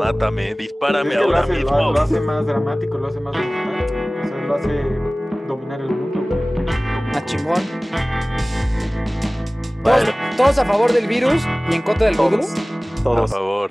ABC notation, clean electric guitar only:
X:1
M:4/4
L:1/8
Q:"Swing 16ths" 1/4=72
K:Ador
V:1 name="Clean electric guitar"
z8 | [E,^G,DF]8 | [E,A,CG]3 [E,A,CG]4- [E,A,CG] | [E,^G,DF]3 [E,G,DF]4- [E,G,DF] |]